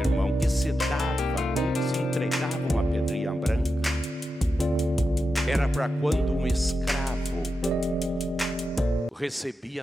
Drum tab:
HH |x-xxxxxxxxxxxxx-|x-xxxxxxxxxxxxx-|x-xxxxxxxxxxxxx-|
CP |----x-------x---|----x-------x---|----x-------x---|
BD |o-o-----------o-|--o----o--o--o--|o-o-----------o-|